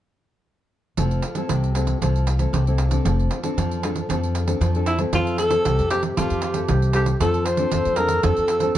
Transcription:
0.97 upright bass F1, nylon-string guitar F3 C4 E4 A4, pandeiro
1.11 pandeiro
1.22 pandeiro
1.35 nylon-string guitar C4 E4 A4, pandeiro
1.49 upright bass C2, nylon-string guitar C3, pandeiro
1.64 pandeiro
1.75 nylon-string guitar C4 E4 A4, pandeiro
1.87 pandeiro
2.01 upright bass C2, nylon-string guitar F3 C4 E4 A4, pandeiro
2.16 pandeiro
2.27 pandeiro
2.39 nylon-string guitar C4 E4 A4, pandeiro
2.53 upright bass C2, nylon-string guitar C3, pandeiro
2.67 nylon-string guitar C4 E4 A4, pandeiro
2.78 pandeiro
2.91 nylon-string guitar C4 D4 A4, pandeiro
3.05 upright bass F1, nylon-string guitar F3, pandeiro
3.20 pandeiro
3.31 pandeiro
3.43 nylon-string guitar C4 D4 A4, pandeiro
3.57 upright bass F2, nylon-string guitar F3, pandeiro
3.71 pandeiro
3.83 nylon-string guitar C4 D4 A4, pandeiro
3.96 pandeiro
4.09 upright bass F2, nylon-string guitar F3 C4 D4 A4, pandeiro
4.23 pandeiro
4.35 pandeiro
4.47 nylon-string guitar C4 D4 A4, pandeiro
4.61 upright bass F2, nylon-string guitar F3, pandeiro
4.75 nylon-string guitar C4 D4 A4, pandeiro
4.86 alto saxophone E4, pandeiro
4.99 nylon-string guitar C4 E4 A4, pandeiro
5.12 upright bass F2, nylon-string guitar F3, alto saxophone F4, bansuri A#4, pandeiro
5.17 bansuri A4
5.27 pandeiro
5.38 alto saxophone A4, pandeiro
5.50 nylon-string guitar C4 E4 A4, pandeiro
5.63 upright bass C2, nylon-string guitar C3, bansuri G4 G#4, pandeiro
5.79 upright bass F2, pandeiro
5.90 nylon-string guitar C4 E4 A4, alto saxophone G4, pandeiro
6.03 pandeiro
6.17 upright bass F2, nylon-string guitar F3 C4 A4, alto saxophone F4, pandeiro
6.30 upright bass F2, pandeiro
6.42 pandeiro
6.54 nylon-string guitar C4 E4 A4, pandeiro
6.68 upright bass C2, nylon-string guitar C3, pandeiro
6.82 pandeiro
6.93 nylon-string guitar C4 E4 A4, alto saxophone G4, pandeiro
7.06 pandeiro
7.20 upright bass F2, nylon-string guitar F3 C4 D4 A4, bansuri F4, alto saxophone A4, pandeiro
7.34 pandeiro
7.45 alto saxophone C5, pandeiro
7.57 nylon-string guitar C4 D4 A4, pandeiro
7.71 upright bass F2, nylon-string guitar F3, bansuri A4, pandeiro
7.85 upright bass F2, pandeiro
7.96 nylon-string guitar C4 D4 A4, alto saxophone A#4, pandeiro
8.08 pandeiro
8.23 upright bass F2, nylon-string guitar F3 C4 D4 A4, alto saxophone A4, pandeiro
8.36 upright bass F2, pandeiro
8.48 pandeiro
8.60 nylon-string guitar C4 D4 A4, pandeiro

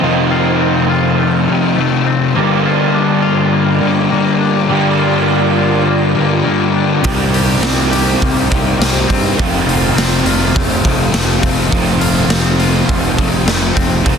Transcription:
Already playing: ambient pad D#4 C5
0.00 overdriven electric guitar F2 C3 D#3 A3 D#4 F4, distorted electric guitar F2 C3, clean electric guitar D#3, ambient pad A4 F5
0.04 distorted electric guitar F3
0.31 clean electric guitar F4
0.61 clean electric guitar C4
0.89 clean electric guitar F4
1.19 clean electric guitar A3
1.47 distorted electric guitar F2 C3 F3, clean electric guitar D#3
1.76 distorted electric guitar F2 C3 F3, clean electric guitar A3
2.07 clean electric guitar C4
2.34 distorted electric guitar G2 D3 G3, overdriven electric guitar G2 D3 G3 A#3 D4 G4, clean electric guitar A#3, ambient pad F4 A#4 D5 G5
2.66 clean electric guitar F4
2.94 clean electric guitar D4
3.22 clean electric guitar F4
3.53 clean electric guitar A#3
3.80 distorted electric guitar G2 D3 G3, clean electric guitar A#3
4.10 distorted electric guitar G2 D3 G3, clean electric guitar A#3
4.40 clean electric guitar D4
4.68 distorted electric guitar G2 D3 G3, overdriven electric guitar G2 D3 G3 A#3 D4 G4, clean electric guitar A#3
4.99 clean electric guitar F4
5.28 clean electric guitar D4
5.57 clean electric guitar F4
5.87 clean electric guitar A#3
6.15 distorted electric guitar G2 D3 G3, clean electric guitar A#3
6.43 distorted electric guitar G2 D3 G3, clean electric guitar A#3
6.76 clean electric guitar D4
7.02 fingered electric bass C2, distorted electric guitar C3 G3 C4, overdriven electric guitar C3 D#3 G3 C4 G4, kick, open hi-hat
7.06 ambient pad D#4 C5
7.34 clean electric guitar G4, open hi-hat
7.61 fingered electric bass C2, clean electric guitar C4, snare, open hi-hat
7.91 clean electric guitar G4, open hi-hat
8.21 fingered electric bass C2, clean electric guitar A#3, kick, open hi-hat
8.49 fingered electric bass C2, distorted electric guitar C3 G3 C4, clean electric guitar D#3, kick, open hi-hat
8.78 fingered electric bass C2, distorted electric guitar C3 G3 C4, clean electric guitar A#3, snare, open hi-hat
9.08 fingered electric bass G2, clean electric guitar C4, kick, open hi-hat
9.37 fingered electric bass F1, overdriven electric guitar F2 C3 D#3 A3 C4 F4, distorted electric guitar F2 C3 F3, clean electric guitar D#3, ambient pad A4 C5 F5, kick, open hi-hat
9.66 fingered electric bass F1, clean electric guitar F4, open hi-hat
9.95 fingered electric bass F1, clean electric guitar C4, snare, open hi-hat
10.25 fingered electric bass F1, clean electric guitar F4, open hi-hat
10.55 fingered electric bass F1, clean electric guitar A3, kick, open hi-hat
10.83 fingered electric bass F1, distorted electric guitar F2 C3 F3, clean electric guitar D#3, kick, open hi-hat
11.12 fingered electric bass F1, distorted electric guitar F2 C3 F3, clean electric guitar A3, snare, open hi-hat
11.41 fingered electric bass F1, clean electric guitar C4, kick, open hi-hat
11.69 fingered electric bass F1, overdriven electric guitar F2 C3 D#3 A3 C4 F4, distorted electric guitar F2 C3, clean electric guitar D#3, kick, open hi-hat
11.73 distorted electric guitar F3
12.00 clean electric guitar F4, open hi-hat
12.29 fingered electric bass F1, clean electric guitar C4, snare, open hi-hat
12.59 clean electric guitar F4, open hi-hat
12.88 fingered electric bass F1, clean electric guitar A3, ambient pad G5, kick, open hi-hat
13.17 fingered electric bass F1, distorted electric guitar F2 C3 F3, clean electric guitar D#3, kick, open hi-hat
13.45 fingered electric bass F1, distorted electric guitar F2 C3, clean electric guitar A3, snare, open hi-hat
13.49 distorted electric guitar F3
13.75 fingered electric bass F1, clean electric guitar C4, kick, open hi-hat
14.03 fingered electric bass F1, overdriven electric guitar F2 C3 D#3 A3 C4 F4, distorted electric guitar F2 C3, clean electric guitar D#3, kick, open hi-hat
14.08 distorted electric guitar F3

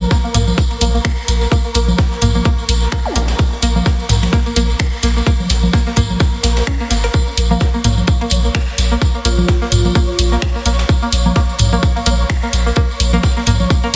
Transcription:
Already playing: synth texture A#4
0.01 tambourine, high conga
0.11 synth pluck A#3, kick, snare, ride, tambourine
0.24 synth pluck A#3, tambourine
0.34 sub bass A#1, synth pluck A#3, mid tom, open hi-hat, ride, tambourine
0.47 tambourine, high conga
0.58 kick, ride, tambourine
0.71 ride, tambourine
0.81 sub bass A#1, synth pluck A#3, open hi-hat, ride, tambourine, high conga
0.95 synth pluck A#3, tambourine
1.05 synth pluck A#3, finger snap, kick, snare, ride, tambourine
1.18 tambourine
1.27 sub bass A#1, snare, open hi-hat, ride, tambourine
1.41 snare, tambourine
1.52 synth pluck A#3, kick, ride, tambourine
1.64 synth pluck A#3, tambourine
1.74 sub bass A#1, synth pluck A#3, open hi-hat, ride, tambourine
1.88 tambourine, high conga
1.98 kick, snare, ride, tambourine
2.12 snare, tambourine
2.21 sub bass A#1, synth pluck A#3, mid tom, open hi-hat, ride, tambourine
2.34 synth pluck A#3, tambourine, high conga
2.45 synth pluck A#3, kick, ride, tambourine
2.58 tambourine
2.69 sub bass A#1, open hi-hat, ride, tambourine
2.82 snare, tambourine
2.92 synth pluck A#3, finger snap, kick, snare, ride, tambourine
3.06 synth pluck A#3, tambourine, zap
3.15 sub bass A#1, synth pluck A#3, open hi-hat, ride, tambourine
3.28 snare, ride, tambourine
3.39 kick, ride, tambourine
3.53 tambourine
3.62 sub bass A#1, synth pluck A#3, open hi-hat, ride, tambourine
3.76 synth pluck A#3, tambourine, high conga
3.86 synth pluck A#3, kick, snare, ride, tambourine
3.99 tambourine
4.09 sub bass A#1, snare, mid tom, open hi-hat, ride, tambourine
4.23 snare, ride, tambourine, high conga
4.33 synth pluck A#3, kick, snare, ride, tambourine
4.46 synth pluck A#3, ride, tambourine
4.56 sub bass A#1, synth pluck A#3, open hi-hat, ride, tambourine, high conga
4.70 tambourine
4.79 finger snap, kick, snare, ride, tambourine
4.93 tambourine
5.03 sub bass A#1, synth pluck A#3, snare, open hi-hat, ride, tambourine
5.16 synth pluck A#3, snare, tambourine
5.27 synth pluck A#3, kick, ride, tambourine
5.40 tambourine, high conga
5.50 sub bass A#1, snare, open hi-hat, ride, tambourine
5.63 tambourine, high conga
5.73 synth pluck A#3, kick, snare, ride, tambourine
5.86 synth pluck A#3, snare, tambourine
5.96 sub bass A#1, synth pluck A#3, kick, mid tom, open hi-hat, ride, tambourine
6.10 tambourine, high conga
6.20 kick, snare, ride, tambourine
6.34 tambourine
6.43 sub bass A#1, synth pluck A#3, snare, open hi-hat, ride, tambourine
6.57 snare, ride, tambourine
6.67 synth pluck C#4, finger snap, kick
6.80 synth pluck A#3, tambourine
6.90 sub bass G#1, synth pluck A#3, snare, open hi-hat, ride, tambourine
7.04 synth pluck A#4, snare, ride, tambourine
7.14 synth pluck A#3, synth texture C#5, kick, ride, tambourine
7.27 tambourine
7.37 sub bass A#1, open hi-hat, ride, tambourine
7.51 synth pluck A#3, tambourine, high conga
7.60 kick, snare, ride, tambourine
7.74 synth pluck A#3, tambourine
7.84 sub bass A#1, synth pluck A#3, mid tom, open hi-hat, ride, tambourine
7.97 tambourine, high conga
8.07 kick, ride, tambourine
8.21 synth pluck A#3, ride, tambourine
8.30 sub bass A#1, open hi-hat, ride, tambourine, high conga
8.45 synth pluck A#3, tambourine
8.55 synth pluck A#3, finger snap, kick, snare, ride, tambourine
8.68 tambourine
8.78 sub bass A#1, snare, open hi-hat, ride, tambourine
8.91 synth pluck A#3, snare, tambourine
9.02 kick, ride, tambourine
9.15 synth pluck A#3, tambourine
9.25 sub bass A#1, synth pluck A#3, vibraphone F4, open hi-hat, ride, tambourine
9.38 vibraphone F4, tambourine, high conga
9.48 kick, snare, ride, tambourine
9.62 synth pluck A#3, snare, tambourine
9.72 sub bass A#1, vibraphone F4, mid tom, open hi-hat, ride, tambourine
9.85 synth pluck A#3, tambourine, high conga
9.95 synth pluck A#3, kick, ride, tambourine
10.09 tambourine
10.19 sub bass A#1, open hi-hat, ride, tambourine
10.32 synth pluck A#3, snare, tambourine
10.42 finger snap, kick, snare, ride, tambourine
10.56 synth pluck A#3, tambourine
10.66 sub bass A#1, synth pluck A#3, open hi-hat, ride, tambourine
10.79 snare, ride, tambourine
10.89 kick, ride, tambourine
11.02 synth pluck A#3, tambourine
11.12 sub bass A#1, open hi-hat, ride, tambourine
11.26 synth pluck A#3, tambourine, high conga
11.36 synth pluck A#3, kick, snare, ride, tambourine
11.49 tambourine
11.59 sub bass A#1, mid tom, open hi-hat, ride, tambourine
11.72 synth pluck A#3, tambourine, high conga
11.83 kick, ride, tambourine
11.96 synth pluck A#3, ride, tambourine
12.06 sub bass A#1, synth pluck A#3, open hi-hat, ride, tambourine, high conga
12.20 tambourine
12.29 finger snap, kick, snare, ride, tambourine
12.43 synth pluck A#3, tambourine
12.53 sub bass A#1, snare, open hi-hat, ride, tambourine
12.66 synth pluck A#3, snare, tambourine
12.76 synth pluck A#3, kick, ride, tambourine
12.90 tambourine
13.00 sub bass A#1, open hi-hat, ride, tambourine
13.13 synth pluck A#3, tambourine, high conga
13.23 kick, snare, ride, tambourine
13.37 synth pluck A#3, snare, tambourine
13.46 sub bass A#1, synth pluck A#3, mid tom, open hi-hat, ride, tambourine
13.60 tambourine, high conga
13.70 kick, ride, tambourine
13.83 synth pluck A#3, tambourine

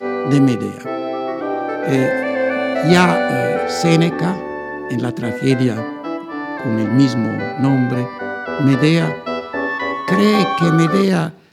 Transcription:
Already playing: bassoon G2, french horn B3, clarinet G4, oboe B4, flute G5
0.85 bassoon C3, french horn E4, clarinet A4, oboe E5, flute G5
1.12 clarinet G4
1.27 clarinet F#4
1.40 bassoon B2, french horn D4, clarinet G4, oboe G5, flute G5
1.68 clarinet A4
1.83 clarinet B4
1.95 bassoon A2, french horn C4, clarinet C5, flute F#5, oboe A5
2.23 clarinet D5
2.36 clarinet C5
2.49 clarinet D5, oboe F#5
2.75 clarinet E5
2.89 clarinet F#5
3.02 bassoon G2, french horn B3, clarinet D5, flute G5
3.43 clarinet B4
3.56 bassoon E2, french horn B3, clarinet A4, oboe G5, flute G5
3.85 clarinet G4
4.11 bassoon D2, french horn D4, clarinet F#4, oboe A5, flute A5
4.68 french horn D4
4.96 french horn E4
5.22 bassoon B2, clarinet B3, french horn B3, oboe B4
5.50 bassoon C3, clarinet C4, french horn C4, oboe C5
5.76 bassoon D3, clarinet D4, french horn D4, oboe D5, flute B5
6.04 bassoon E3, clarinet E4, french horn E4, oboe E5
6.29 bassoon D3, clarinet D4, french horn D4, oboe D5, flute A5
6.57 bassoon C3, clarinet C4, french horn C4, oboe C5
6.84 bassoon A2, clarinet A3, french horn A3, oboe A4, flute B5
7.14 flute A5
7.38 bassoon G2, french horn B3, clarinet G4, oboe B4, flute G5
7.67 bassoon G2, french horn B3, clarinet G4, oboe C5
7.93 bassoon G2, french horn B3, clarinet G4, oboe D5, flute B5
8.19 bassoon G2, french horn B3, clarinet G4, oboe F#5
8.46 bassoon E2, french horn B3, clarinet G4, oboe E5, flute B5
8.72 bassoon E2, french horn B3, clarinet G4, oboe D5
9.00 bassoon E2, french horn B3, clarinet G4, oboe B4
9.26 bassoon E2, french horn B3, clarinet G4, oboe E5
9.53 bassoon E2, french horn C#4, clarinet G4, oboe A5, flute C#6
9.80 bassoon E2, french horn C#4, clarinet G4, oboe B5
10.07 bassoon E2, french horn C#4, clarinet G4, oboe A5
10.34 bassoon E2, french horn C#4, clarinet G4, oboe G5
10.61 bassoon D2, french horn C4, clarinet A4, oboe F#5, flute D6
10.88 bassoon D2, french horn C4, clarinet A4, oboe D5

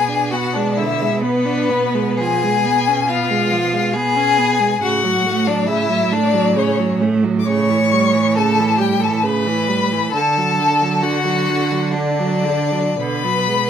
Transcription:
Already playing: cello B2, violin G#4 G#5
0.08 viola D4
0.31 viola B3, violin F#4 F#5
0.54 viola G#3, violin D4 D5
0.76 viola D3, violin E4 E5
1.01 viola G#3
1.21 violin B3 B4, viola B3
1.46 viola D4
1.70 viola B3
1.95 viola G#3
2.17 viola F3, violin G#4 G#5
2.43 viola G#3
2.65 viola B3
2.88 viola C#4
3.07 viola B3, violin F4 F5
3.30 viola G#3
3.51 viola F3
3.73 viola G#3
3.94 viola B3, violin G#4 G#5
4.16 viola C#4
4.38 viola B3
4.60 viola G#3
4.81 cello A2, viola C#3, violin F#4 F#5
5.04 viola F#3
5.26 viola A3
5.47 viola F#3, violin D4 D5
5.67 viola C#3, violin E4 E5
5.89 viola F#3
6.12 viola A3, violin D4 D5
6.34 viola F#3
6.55 viola C#3, violin C#4 C#5
6.79 viola F#3
7.01 viola A3
7.24 viola F#3
7.39 violin D6
7.45 viola C#3, violin C#5 C#6
7.70 viola E3
7.93 viola G3
8.14 viola E3
8.35 viola C#3, violin A4 A5
8.60 viola E3
8.78 viola G3, violin G4 G5
9.00 viola E3, violin A4 A5
9.21 viola C#3, violin B4 B5
9.47 viola E3
9.68 viola G3
9.92 viola E3
10.11 cello D3, violin A4 A5
10.16 viola D3
10.38 viola F#3
10.60 viola D3
10.82 viola F#3
11.02 viola D3, violin F#4 F#5
11.25 viola F#3
11.48 viola D3
11.71 viola F#3
11.92 viola D3, violin D4 D5
12.19 viola F#3
12.45 viola D3
12.72 viola F#3
12.96 cello B2, viola D3, violin B4 B5
13.24 viola F#3
13.47 viola G#3

